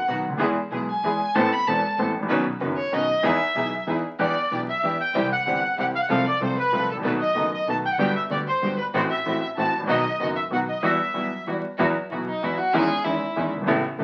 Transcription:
0.08 B1 B2 D#3 F#3 B3 D#4 F#4
0.25 C#2 D2
0.32 D2
0.37 D#2 E2 E3 G#3 B3 E4 G#4
0.71 B1 B2 E3 G#3 B3 E4 G#4
0.90 G#5
1.03 E2 E3 G#3 B3 E4 G#4
1.35 A1 A2 E3 B3 C4 A4 A5
1.53 B5
1.67 E1 E2 E3 B3 C4 A4 A5
1.98 A1 A2 E3 B3 C4 A4
2.14 A1
2.18 G#1 A1
2.26 A#1 B1 B2 D#3 B3 C#4 D#4 F#4 B4
2.60 F#1 F#2 D#3 B3 C#4 D#4 F#4 B4
2.77 C#5
2.92 B1 B2 D#3 B3 C#4 D#4 F#4 B4 D#5
3.23 E2 E3 B3 D#4 E4 G#4 E5
3.55 B1 B2 E3 B3 D#4 E4 G#4
3.87 E2 E3 B3 D#4 E4 G#4
4.19 E2 E3 B3 D4 E4 G4 D5
4.51 B1 B2 E3 B3 D4 E4 G4 D5
4.69 E5
4.83 E2 E3 B3 D4 E4 G4
5.01 G5
5.14 C2 C3 E3 G3 C4 E4 G4
5.32 F#5
5.46 G1 G2 E3 G3 C4 E4 G4
5.77 C2 C3 E3 G3 C4 E4 G4 F#5
5.95 F5
6.01 F#5
6.08 C2 C3 F3 A3 C4 F4 A4 F5
6.27 D5
6.40 C2 C3 F3 A3 C4 F4 A4 C5
6.58 B4
6.72 C2 C3 F3 A3 C4 F4 A4
6.88 A1 A4
6.93 G#1
6.97 A1 A#1
7.03 B1 B2 D#3 A3 B3 D#4 F#4 A4 B4
7.21 D#5
7.35 F#1 F#2 D#3 A3 B3 D#4 F#4 A4
7.54 D#5
7.66 B1 B2 D#3 A3 B3 D#4 F#4 A4 A5
7.71 A5
7.85 G5
7.92 F#5
7.98 G1 G2 D3 G3 B3 F#4 G4 G5
8.16 E5
8.30 D2 D3 G3 B3 F#4 G4 D5
8.47 C5
8.62 G1 G2 D3 G3 B3 F#4 G4
8.77 B4
8.94 A1 A2 E3 A3 C4 E4 F#4 C5
9.10 E5
9.26 A1 A2 E3 A3 C4 E4 F#4
9.41 E5
9.57 A1 A2 E3 A3 C4 E4 F#4 A5
9.74 G#1 A1
9.80 A1 A#1
9.87 B1 B2 D#3 F#3 B3 D#4 F#4 D#5
10.20 F#1 F#2 D#3 F#3 B3 D#4 F#4 D#5
10.36 E5
10.51 B1 B2 D#3 F#3 B3 D#4 F#4 F#5
10.69 D#5
10.83 E2 E3 G3 B3 E4 F#4 E5
11.14 B1 B2 E3 G3 B3 E4 F#4
11.47 E2 E3 G3 B3 E4 F#4
11.78 E2 E3 F#3 B3 E4 F#4
12.11 B1 B2 E3 F#3 B3 E4 F#4
12.29 D#4
12.42 E2 E3 F#3 B3 E4 F#4
12.58 F#4
12.74 E2 D#3 E3 G#3 C#4 D#4 E4 G#4
13.05 E2 D#3 E3 G#3 C#4 D#4 E4
13.36 E2 D#3 E3 G#3 C#4 D#4 E4
13.53 F#1 G1
13.61 G1 G#1
13.67 A1 A2 C#3 A3 B3 C#4 E4 A4
13.99 E1 E2 C#3 A3 B3 C#4 E4 A4

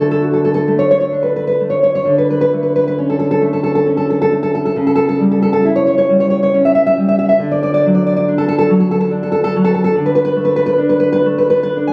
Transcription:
Already playing: D3 A3
0.00 A4
0.11 A4
0.22 F#4
0.33 A4
0.45 A4
0.54 A4
0.68 A3
0.79 C#5
0.91 C#5
1.00 C#5
1.12 D4
1.23 B4
1.36 B4
1.47 B4
1.61 A3
1.70 C#5
1.83 C#5
1.95 C#5
2.05 D3
2.18 B4
2.30 B4
2.41 B4
2.53 A3
2.63 B4
2.76 B4
2.88 B4
2.98 C#4
3.10 A4
3.19 A4
3.31 A4
3.41 A3
3.53 A4
3.64 A4
3.75 A4
3.86 C#4
3.97 A4
4.10 A4
4.22 A4
4.32 A3
4.43 A4
4.55 A4
4.65 A4
4.76 C#3
4.87 A4
4.96 A4
5.09 A4
5.19 G3
5.32 A4
5.42 A4
5.53 A4
5.65 E4
5.76 C#5
5.87 C#5
5.98 C#5
6.09 G3
6.20 C#5
6.30 C#5
6.43 C#5
6.54 C#4
6.65 E5
6.75 E5
6.87 E5
6.98 G3
7.08 E5
7.19 E5
7.29 E5
7.39 D3
7.51 D5
7.63 D5
7.74 D5
7.86 F#3
7.95 D5
8.07 D5
8.17 D5
8.28 D4
8.38 A4
8.48 A4
8.59 A4
8.70 F#3
8.80 A4
8.91 A4
9.01 A4
9.11 D4
9.23 A4
9.32 A4
9.44 A4
9.56 F#3
9.64 A4
9.75 A4
9.84 A4
9.96 D3
10.06 B4
10.15 B4
10.25 B4
10.36 A3
10.45 B4
10.56 B4
10.66 B4
10.78 D4
10.89 B4
11.00 B4
11.13 B4
11.26 A3
11.38 B4
11.50 B4
11.63 B4
11.77 D4
11.87 G#5

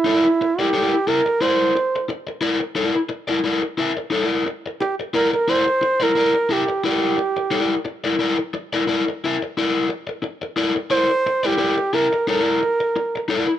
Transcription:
Already playing: E4
0.04 E4 A#4 D5
0.26 muted overdriven electric guitar stroke
0.41 muted overdriven electric guitar stroke
0.59 E4 G4 A#4 D5
0.73 E4 A#4 D5
0.93 muted overdriven electric guitar stroke
1.07 E4 A#4 E5
1.26 muted overdriven electric guitar stroke
1.41 E4 A#4 C5 D5
1.75 muted overdriven electric guitar stroke
1.96 muted overdriven electric guitar stroke
2.08 muted overdriven electric guitar stroke
2.27 muted overdriven electric guitar stroke
2.41 E4 A#4 D5
2.60 muted overdriven electric guitar stroke
2.75 E4 A#4 D5
2.95 muted overdriven electric guitar stroke
3.09 muted overdriven electric guitar stroke
3.28 E4 A#4 D5
3.44 E4 A#4 D5
3.62 muted overdriven electric guitar stroke
3.78 E4 A#4 E5
3.97 muted overdriven electric guitar stroke
4.10 D#4 A4 C#5
4.24 E4 A#4 D5
4.46 muted overdriven electric guitar stroke
4.66 muted overdriven electric guitar stroke
4.81 G4, muted overdriven electric guitar stroke
5.00 muted overdriven electric guitar stroke
5.14 E4 A#4 D5
5.34 A#4, muted overdriven electric guitar stroke
5.48 E4 A#4 C5 D5
5.66 muted overdriven electric guitar stroke
5.81 muted overdriven electric guitar stroke
6.00 E4 A#4 D5
6.15 E4 A#4 D5
6.35 muted overdriven electric guitar stroke
6.49 E4 G4 A#4 E5
6.69 muted overdriven electric guitar stroke
6.84 E4 G4 A#4 D5
7.18 muted overdriven electric guitar stroke
7.37 muted overdriven electric guitar stroke
7.51 E4 A#4 D5
7.85 muted overdriven electric guitar stroke
8.04 E4 A#4 D5
8.19 E4 A#4 D5
8.38 muted overdriven electric guitar stroke
8.54 muted overdriven electric guitar stroke
8.73 E4 A#4 D5
8.87 E4 A#4 D5
9.08 muted overdriven electric guitar stroke
9.24 E4 A#4 E5
9.42 muted overdriven electric guitar stroke
9.57 E4 A#4 D5
9.90 muted overdriven electric guitar stroke
10.07 muted overdriven electric guitar stroke
10.22 muted overdriven electric guitar stroke
10.42 muted overdriven electric guitar stroke
10.56 E4 A#4 D5
10.76 muted overdriven electric guitar stroke
10.90 E4 A#4 C5 D5
11.10 muted overdriven electric guitar stroke
11.26 muted overdriven electric guitar stroke
11.43 E4 G4 A#4 D5
11.58 E4 A#4 D5
11.78 muted overdriven electric guitar stroke
11.93 E4 A#4 E5
12.13 muted overdriven electric guitar stroke
12.27 D#4 A4 A#4 C#5
12.40 E4 A#4 D5
12.61 muted overdriven electric guitar stroke
12.80 muted overdriven electric guitar stroke
12.96 muted overdriven electric guitar stroke
13.16 muted overdriven electric guitar stroke
13.28 E4 A#4 D5
13.47 muted overdriven electric guitar stroke

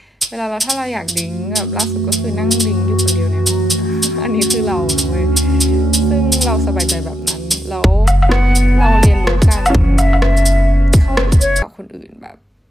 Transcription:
0.22 F#2 E3 A3 F#4, shaker
0.61 shaker
0.70 shaker
1.08 shaker
1.17 shaker
1.56 shaker
1.80 shaker
2.13 shaker
2.51 shaker
2.60 shaker
2.99 shaker
3.08 shaker
3.47 shaker
3.70 shaker
4.03 D2 D3 C#4, shaker
4.42 shaker
4.51 shaker
4.89 shaker
4.98 shaker
5.37 shaker
5.61 shaker
5.94 shaker
6.32 shaker
6.41 shaker
6.80 shaker
6.89 shaker
7.28 shaker
7.51 shaker
7.84 F#1, kick
8.08 low woodblock, shaker
8.22 low woodblock
8.29 B3 F#5, cross-stick
8.55 shaker
8.78 A5
9.03 kick, shaker
9.27 cross-stick
9.42 kick, shaker
9.51 shaker
9.66 C#4, low woodblock, shaker
9.75 F#1, kick
9.98 E5, low woodblock, shaker
10.13 low woodblock
10.22 E5, cross-stick
10.37 shaker
10.46 shaker
10.93 kick, shaker
11.17 cross-stick
11.32 kick, shaker
11.41 C#5, shaker
11.56 shaker

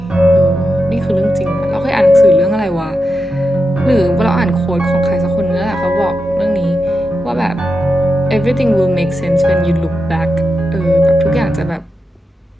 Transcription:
Already playing: G#2 F3 G#3 B3 F4 B4 F5
0.09 F#1 F#2 C#5 E5
0.34 C#3
0.55 F#3
0.78 A3
1.01 C#4
1.23 F#4
1.45 C#4 B4 D5
1.69 A3
1.91 C#4 A4 C#5
2.15 A3
2.38 C#4
2.61 F#4
2.85 C#4
3.08 F#3
3.31 C#3
3.54 F#3
3.76 F1 F2 C#5 F5
4.01 F3
4.27 G#3
4.53 F3
4.79 C#4 G#5 C#6
5.03 G#4
5.25 C#4
5.50 G#4
5.72 C#4 G#5 B5
5.95 G#4
6.18 C#4
6.41 G#4
6.64 C#4
6.87 G#3
7.11 F3
7.34 G#3
7.57 F#1 F#2 F#5 A5
7.81 C#3
8.03 F#3
8.26 A3
8.49 C#4
8.71 F#4
8.96 A4
9.21 C#5
9.44 E2 E5 G#5
9.67 E3
9.91 G#3
10.14 C#4
10.36 E4
10.58 G#4
10.80 C#5
11.02 G#4
11.26 D2
11.48 A2

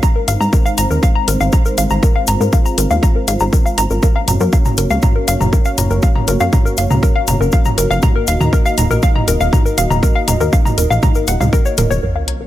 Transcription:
0.03 G#3 C4 D#4 C5 A#5, kick, shaker
0.16 A#4
0.28 G#1 F5, closed hi-hat, shaker
0.40 G#2 A#5, shaker
0.53 A#4, kick, shaker
0.66 F5, shaker
0.78 G#1 A#5, closed hi-hat, shaker
0.91 D#2 A#4, shaker
1.03 F5, kick, shaker
1.15 A#5
1.28 G#1 A#4, closed hi-hat, shaker
1.41 G#1 F5, shaker
1.52 A#5, kick, shaker
1.66 A#4, shaker
1.78 G#1 F5, closed hi-hat, shaker
1.90 G#1 A#5, shaker
2.03 F4 A#4, kick, shaker
2.16 F5
2.27 G#1 A#5, closed hi-hat, shaker
2.40 G#2 A#4, shaker
2.53 F5, kick, shaker
2.65 A#5, shaker
2.78 G#1 A#4, closed hi-hat, shaker
2.90 D#2 F5, shaker
3.03 A#5, kick, shaker
3.16 A#4
3.28 G#1 F5, closed hi-hat, shaker
3.40 G#1 A#5, shaker
3.53 A#4, kick, shaker
3.66 F5, shaker
3.78 G#1 A#5, closed hi-hat, shaker
3.90 G#1 A#4, shaker
4.03 A#3 C#4 F#4 A#4 C#5, kick, shaker
4.16 F5
4.28 F#1 A#5, closed hi-hat, mid tom, shaker
4.40 F#2 A#4, shaker
4.53 F5, kick, shaker
4.65 A#5, mid tom, shaker
4.77 F#1 A#4, closed hi-hat, shaker
4.90 C#2 F5, shaker
5.02 A#5, kick, mid tom, shaker
5.16 A#4
5.28 F#1 F5, closed hi-hat, shaker
5.41 F#1 A#5, mid tom, shaker
5.53 A#4, kick, shaker
5.65 F5, shaker
5.78 F#1 A#5, closed hi-hat, mid tom, shaker
5.90 F#1 A#4, shaker
6.02 F5, kick, shaker
6.15 A#5, mid tom
6.28 F#1 A#4, closed hi-hat, shaker
6.40 F#2 F5, shaker
6.53 A#5, kick, mid tom, shaker
6.65 A#4, shaker
6.77 F#1 F5, closed hi-hat, shaker
6.90 C#2 A#5, mid tom, shaker
7.03 A#4, kick, shaker
7.15 F5
7.27 F#1 A#5, closed hi-hat, mid tom, shaker
7.41 F#1 A#4, shaker
7.52 F5, kick, shaker
7.65 A#5, mid tom, shaker
7.78 F#1 A#4, closed hi-hat, shaker
7.91 F#1 F5, shaker
8.02 D#4 D#5 A#5, kick, mid tom, shaker
8.16 A#4
8.27 D#1 F5, closed hi-hat, shaker
8.40 D#2 A#5, mid tom, shaker
8.53 A#4, kick, shaker
8.66 F5, shaker
8.78 D#1 A#5, closed hi-hat, mid tom, shaker
8.90 A#1 A#4, shaker
9.02 F5, kick, shaker
9.15 A#5, mid tom
9.28 D#1 A#4, closed hi-hat, shaker
9.40 D#1 F5, shaker
9.53 A#5, kick, mid tom, shaker
9.66 A#4, shaker
9.78 D#1 F5, closed hi-hat, shaker
9.90 D#1 A#5, mid tom, shaker
10.03 A#4, kick, shaker
10.15 F5
10.28 D#1 A#5, closed hi-hat, mid tom, shaker
10.40 D#2 A#4, shaker
10.53 F5, kick, shaker
10.65 A#5, mid tom, shaker
10.78 D#1 A#4, closed hi-hat, shaker
10.90 A#1 F5, shaker
11.03 A#5, kick, mid tom, shaker
11.15 A#4, shaker
11.27 D#1 F#5, closed hi-hat, shaker
11.40 C#2 F5, mid tom, shaker
11.53 A#4, kick, shaker
11.65 C#5, shaker
11.78 D#1 A#4, closed hi-hat, mid tom, shaker
11.91 D#1 C#5, shaker
12.03 A#1 A#3 C#4 F4 A#4 C5, sub drop
12.16 F5
12.28 A#5, closed hi-hat
12.41 A#4

